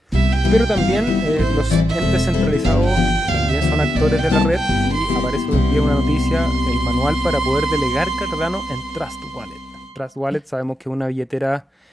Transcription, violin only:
0.14 E5
0.32 G5
0.77 F5
0.95 E5
1.40 C5
1.71 D5
1.89 E5
2.65 F5
2.84 G5
3.28 F5
3.49 E5
3.97 D5
4.18 G5
4.32 A5
4.55 G5
4.94 C6
5.52 C6

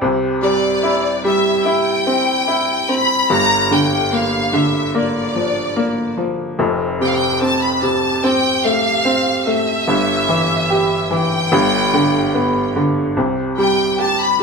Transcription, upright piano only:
0.01 C2 C3
0.42 G3
0.83 E4
1.24 G3
1.65 E4
2.07 C4
2.47 E4
2.89 C4
3.30 G1 G2
3.71 D3
4.12 A#3
4.53 D3
4.95 A#3
5.35 F3
5.76 A#3
6.17 F3
6.59 F1 F2
7.00 C3
7.41 C4
7.82 C3
8.24 C4
8.65 A3
9.05 C4
9.47 A3
9.88 G1 G2
10.29 E3
10.70 G4
11.11 E3
11.52 G1 G2
11.93 D3
12.34 B3
12.76 D3
13.16 C2 C3
13.58 G3
13.99 G4
14.39 G3

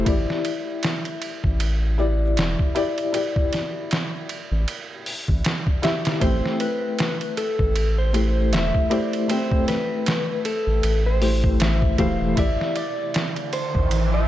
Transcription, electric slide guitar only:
6.22 C5
6.60 B4
7.38 A4
7.98 C5
8.53 E5
8.92 D5
9.30 C5
9.68 B4
10.45 A4
11.06 C5
11.61 E5
12.00 F5
12.39 E5
12.77 D5
13.53 C5
14.14 E5

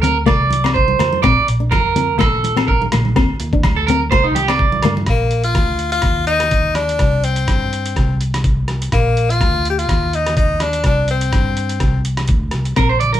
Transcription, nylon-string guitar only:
0.03 C4
0.26 A#3
0.64 C4
0.99 A#3
1.24 C4
1.60 D4
1.96 C4
2.19 A#3
2.57 C4
2.93 A#3
3.16 C4
3.53 D4
3.90 C4
4.12 A#3
4.50 C4
4.85 A#3
12.77 C4

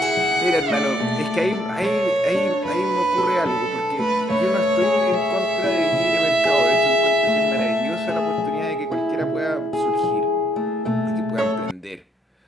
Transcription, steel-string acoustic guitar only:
Already playing: C#3 A3 E4
0.02 G#4
0.17 F#3
0.70 A3
1.00 B2 A3
1.52 A4
1.82 F#3
2.34 D4
2.65 F#2
3.18 A4
3.45 F#3
3.99 A3
4.29 F#2 A3
4.82 G#4
5.12 F#3
5.64 E4
5.92 C#3
6.45 G#4
6.73 F#3
7.27 A3
7.56 F#2 A3
8.09 G#4
8.38 F#3
8.91 E4
9.20 C#3
9.73 G#4
10.03 F#3
10.56 A3
10.85 B2 A3
11.38 A4

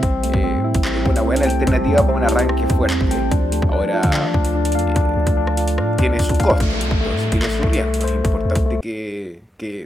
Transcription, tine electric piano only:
0.03 C4
0.44 C4
0.85 C4
1.05 C4
1.46 G5
1.67 C4
2.09 C4
2.49 C4
2.69 C4
3.11 G5
3.31 D4
3.73 D4
4.13 D4
4.34 D4
4.75 F5
4.96 D4
5.37 D4
5.78 D4
5.99 D4
6.40 F5
6.60 A3
7.01 A3
7.42 A3
7.63 A3
8.04 C5
8.24 A3
8.66 A3

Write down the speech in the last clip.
Eh, es una buena alternativa para un arranque fuerte. Ahora tiene su costo, entonces tiene su riesgo. Es importante que,